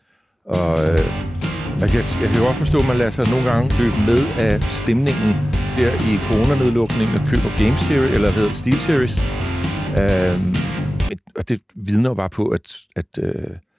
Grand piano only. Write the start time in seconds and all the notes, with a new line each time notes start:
0.98 G1
1.20 G1
1.42 A#1
1.66 G1
1.88 G1
2.11 F1
2.33 G1
2.56 G1
2.79 G1
3.02 G1
3.25 A#1
3.47 G1
3.70 G1
3.93 F1
4.16 G1
4.39 G1
4.62 G1
4.85 G1
5.07 A#1
5.30 G1
5.54 G1
5.77 F1
5.99 F1
6.22 G1
6.44 G1
6.67 G1
6.90 A#1
7.13 G1
7.36 G1
7.58 F1
7.80 F1
8.02 G1
8.26 G1
8.48 G1
8.71 A#1
8.94 G1
9.17 G1
9.40 F1
9.62 G1
9.85 G1
10.09 G1
10.31 G1
10.54 A#1
10.77 G1
11.01 G1